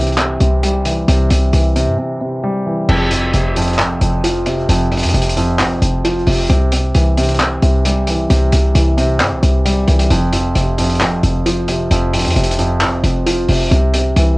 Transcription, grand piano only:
0.00 0.18 C3 medium
0.00 0.84 E3 medium
0.18 0.39 C3 medium
0.40 1.07 C3 medium
0.63 1.76 G3 medium
0.86 1.52 E3 medium
1.08 1.29 C3 medium
1.31 1.74 C3 medium
1.53 2.65 E3 medium
1.76 1.97 C3 medium
1.98 2.19 C3 medium
2.21 2.89 C3 medium
2.43 2.89 G3 medium
2.66 2.89 E3 medium
2.89 3.10 F2 medium
3.11 3.55 F2 medium
3.34 4.45 C3 medium
3.57 3.77 F2 medium
3.79 4.00 F2 medium
4.01 4.68 F2 medium
4.24 5.37 F3 loud
4.47 5.13 C3 medium
4.69 4.90 F2 medium
4.92 5.35 F2 medium
5.14 6.26 C3 medium
5.37 5.58 F2 loud
5.59 5.80 F2 medium
5.82 6.50 F2 medium
6.04 6.50 F3 loud
6.27 6.48 C3 medium
6.50 6.71 C3 medium
6.72 7.16 C3 medium
6.95 8.06 E3 medium
7.17 7.38 C3 medium
7.40 7.61 C3 medium
7.62 8.29 C3 medium
7.85 8.98 G3 medium
8.07 8.73 E3 medium
8.30 8.51 C3 medium
8.53 8.96 C3 medium
8.75 9.86 E3 medium
8.98 9.19 C3 loud
9.20 9.41 C3 medium
9.43 10.10 C3 medium
9.65 10.10 G3 loud
9.88 10.10 E3 medium
10.10 10.32 F2 medium
10.33 10.77 F2 medium
10.56 11.67 C3 medium
10.78 10.99 F2 medium
11.01 11.22 F2 medium
11.23 11.89 F2 medium
11.46 12.59 F3 loud
11.68 12.35 C3 medium
11.91 12.12 F2 medium
12.14 12.57 F2 medium
12.36 13.47 C3 medium
12.59 12.80 F2 medium
12.81 13.02 F2 medium
13.04 13.71 F2 medium
13.26 13.71 F3 loud
13.49 13.70 C3 medium
13.71 13.93 C3 medium
13.94 14.38 C3 medium
14.17 14.38 E3 medium

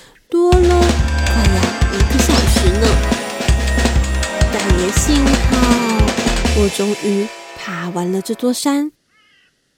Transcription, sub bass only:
0.52 1.25 D2 loud
1.26 1.43 C2 loud
1.46 1.62 F2 medium
2.00 2.73 C#2 loud
2.74 2.91 C#2 loud
2.92 3.09 B1 medium
3.48 4.21 C2 loud
4.97 5.69 A1 loud
6.26 6.43 E1 medium
6.45 6.62 D2 loud

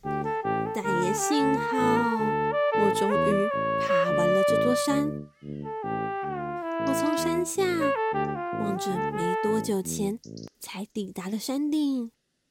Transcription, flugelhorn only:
0.05 0.24 G4 medium
0.24 0.42 A4 medium
0.43 0.68 G4 loud
0.66 0.83 A4 medium
0.84 1.05 A#4 medium
1.03 1.20 A4 medium
1.19 1.35 G4 loud
1.33 1.59 A4 loud
1.57 1.75 A#4 medium
1.73 1.98 A4 loud
1.97 2.17 A#4 medium
2.16 2.54 A4 medium
2.52 2.71 D5 loud
2.72 2.93 A4 loud
2.94 3.12 A4 medium
3.11 3.33 C#5 loud
3.32 3.52 D5 medium
3.51 3.88 C#5 medium
3.89 4.04 C#5 loud
4.05 5.20 D5 loud
5.64 5.84 A4 medium
5.83 6.26 G4 medium
6.25 6.64 F4 medium
6.63 7.58 E4 loud
7.81 7.97 C#5 loud
7.96 8.13 A4 medium
8.14 8.26 G4 loud
8.26 8.37 G4 medium
8.36 8.77 F4 medium
8.76 8.96 G4 medium
8.95 9.11 A4 medium
9.12 9.64 A4 medium

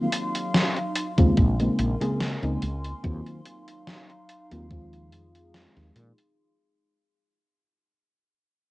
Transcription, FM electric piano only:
1.17 1.54 C#3 medium
1.17 1.54 G#3 medium
1.17 1.54 A#3 medium
1.17 1.55 C4 medium
1.17 1.55 F4 medium
1.59 1.96 C#3 medium
1.59 1.96 G#3 medium
1.59 1.96 A#3 medium
1.59 1.96 C4 medium
1.59 1.96 D#4 medium
2.00 2.37 C#3 medium
2.00 2.37 G#3 medium
2.00 2.38 A#3 medium
2.00 2.38 C4 medium
2.00 2.38 G#4 loud
2.42 2.64 C#3 medium
2.42 2.64 G#3 medium
2.42 2.64 A#3 medium
2.42 2.64 C4 medium
2.42 2.65 D#4 medium
3.03 3.40 D#3 medium
3.03 3.40 F#3 medium
3.03 3.41 A#3 medium
3.03 3.41 C4 medium
3.03 3.41 F4 medium
4.51 4.66 D#3 medium
4.51 4.66 F#3 medium
4.51 4.66 A#3 medium
4.51 4.66 C4 medium
4.51 4.66 F4 medium
4.69 6.12 D#3 medium
4.69 6.12 F3 medium
4.69 6.13 G#3 medium
4.69 6.13 C4 medium
4.69 6.13 F4 medium

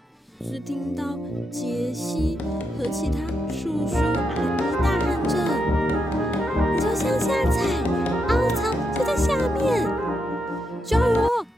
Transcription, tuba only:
0.40 0.52 A#1 medium
0.84 1.09 F2 medium
1.30 1.41 A#1 medium
1.73 1.97 A#1 medium
2.17 2.29 D#2 medium
2.61 2.85 A#1 medium
3.04 3.16 D#2 medium
3.46 3.67 C2 medium
3.69 3.89 A#1 medium
3.91 4.15 A#1 medium
4.36 4.60 F2 medium
4.79 5.03 A#1 medium
5.22 5.46 D2 medium
5.66 5.91 D#2 medium
6.10 6.35 A#1 medium
6.53 6.78 D#2 medium
6.99 7.23 A#1 medium
7.42 7.66 A#1 medium
7.84 8.08 F2 medium
8.29 8.53 A#1 medium
8.73 8.97 D2 medium
9.16 9.40 D#2 medium
9.59 9.84 A#1 medium
10.92 11.16 A#1 loud

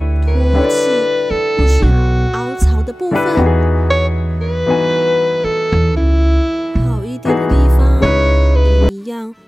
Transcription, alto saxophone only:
0.28 1.32 B4 loud
1.31 1.84 A4 medium
1.83 2.86 F#4 medium
3.90 4.06 C#5 loud
4.41 5.46 B4 loud
5.44 5.96 A4 medium
5.96 6.96 E4 medium
8.03 8.57 C#5 loud
8.55 8.89 B4 medium

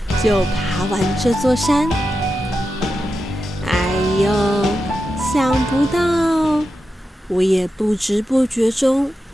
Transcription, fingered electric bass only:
0.11 0.49 G1 medium
0.55 0.81 G1 medium
1.01 1.26 G1 loud
1.46 1.72 G1 medium
1.92 2.30 F#1 loud
2.38 2.63 B1 medium
2.83 3.21 D2 loud
3.28 3.66 G1 medium
3.73 4.11 D2 loud
4.18 4.43 D2 medium
4.63 4.89 D2 loud
5.08 5.34 D2 medium
5.53 5.92 C2 loud
5.97 6.23 F#2 medium
6.43 6.81 A1 medium
6.88 7.26 D2 loud

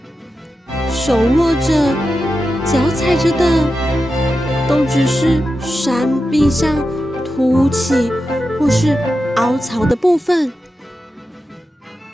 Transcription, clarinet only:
5.25 5.34 C4 medium
5.45 5.54 E4 medium
5.64 5.83 F4 medium
5.83 6.01 E4 soft
6.02 6.06 G4 medium
6.12 6.16 F4 soft
6.21 6.29 E4 soft
6.40 6.48 G4 medium
6.58 6.67 A4 medium
6.77 7.34 G4 medium
7.53 7.62 F4 medium
7.72 7.81 A4 medium
7.91 8.00 B4 medium
8.09 8.18 A4 medium
8.29 8.39 C5 medium
8.40 8.48 B4 medium
8.49 8.57 A4 medium
8.68 8.77 C5 medium
8.87 9.07 D5 medium
9.05 9.62 C5 medium
9.81 9.91 D4 medium

